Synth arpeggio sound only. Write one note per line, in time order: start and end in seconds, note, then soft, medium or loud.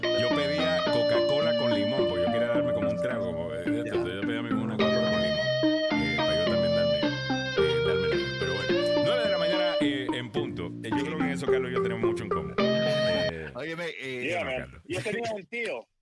0.03 0.21 F4 medium
0.31 0.49 D4 medium
0.58 0.77 C4 medium
0.87 1.05 D4 medium
1.15 1.51 F4 medium
1.71 1.89 D4 medium
1.99 2.17 F4 medium
2.27 2.45 A#3 medium
2.55 2.73 D4 medium
2.82 3.00 C4 medium
3.10 3.47 A#3 medium
3.67 3.85 D4 medium
3.94 4.13 F4 medium
4.22 4.40 D4 medium
4.51 4.69 C4 medium
4.79 4.97 G4 medium
5.07 5.42 D3 medium
5.63 5.81 D#4 medium
5.91 6.09 D4 medium
6.19 6.37 D#4 medium
6.47 6.83 F4 medium
7.03 7.20 D4 medium
7.30 7.48 C4 medium
7.58 7.76 G4 medium
7.86 8.03 G4 medium
8.13 8.31 F4 medium
8.41 8.59 G4 medium
8.69 8.87 F4 medium
8.96 9.32 D4 medium
9.53 9.71 D#4 medium
9.81 9.99 D4 medium
10.08 10.26 D#4 medium
10.36 10.72 F4 medium
10.92 11.10 D4 medium
11.20 11.38 C4 medium
11.48 11.66 G4 medium
11.76 11.94 G4 medium
12.03 12.21 F4 medium
12.31 12.49 G4 medium
12.58 12.76 G4 medium
12.86 13.22 D3 medium